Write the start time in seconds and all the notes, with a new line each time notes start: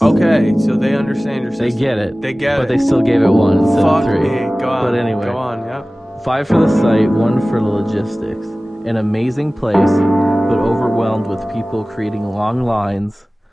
0.01 A2 E3 G#3
0.07 B3 C#4
2.74 C#4
2.88 E4
3.14 C#4
3.25 G2 F#3 A3
3.31 B3 D4
6.50 A2 E3
6.54 G#3 B3 C#4
9.74 G2 F#3
9.78 A3 B3 D4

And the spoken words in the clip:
Okay, so they understand your system. They get it. They get but it. they still gave it one instead Fuck of three. me. Go on. But anyway, go on. Yep. five for the site, one for the logistics. An amazing place, but overwhelmed with people creating long lines,